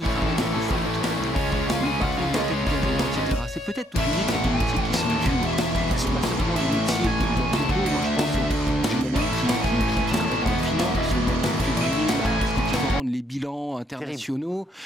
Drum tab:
CC |--------|--------|----x---|xxxxxxxx|
HH |o-o-o-o-|o-o-o-o-|o-o-----|--------|
SD |--o---o-|--o---o-|--o-----|--o---o-|
BD |oo--o---|oo--o---|oo--o---|o--ooo--|

CC |xxxxxxxx|xxxxxxxx|xxxxxxxx|xxxxxxxx|
HH |--------|--------|--------|--------|
SD |--o---o-|--o---o-|--o---o-|--o---o-|
BD |o--ooo-o|---ooo-o|---ooo--|o--ooo--|

CC |xxxxxxxx|xxxxxxxx|
HH |--------|--------|
SD |--o---o-|--o---o-|
BD |o--ooo-o|---ooo-o|